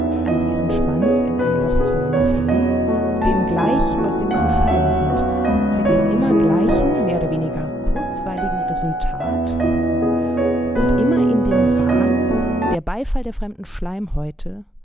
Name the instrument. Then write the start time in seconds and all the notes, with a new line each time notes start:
grand piano
Already playing: E2 E5
0.27 E3 D#5
0.68 B3 G#4
1.02 B3 G#4 C#5
1.39 B2 B4
1.79 B3 G#4
2.13 E2 C#5
2.48 F#3 D#5
2.88 A3 F#4
3.22 A3 A5
3.26 F#4
3.58 E3 G#5
3.98 A3 F#4
4.31 D#2 F#5
4.67 F#3 E5
5.09 B3 F#4
5.45 C#2 D#5
5.85 E3 C#5
6.30 E4 G#4
6.67 B1 F#3 B3 B4 D#5
7.96 G#5
8.38 F#5
9.20 E2 E5
9.60 E3 D#5
10.01 B3 G#4
10.37 B3 G#4 C#5
10.75 B2 B4
11.16 B3 G#4
11.51 E2 C#5
11.89 F#3 D#5
12.30 A3 F#4
12.62 A3 F#4 A5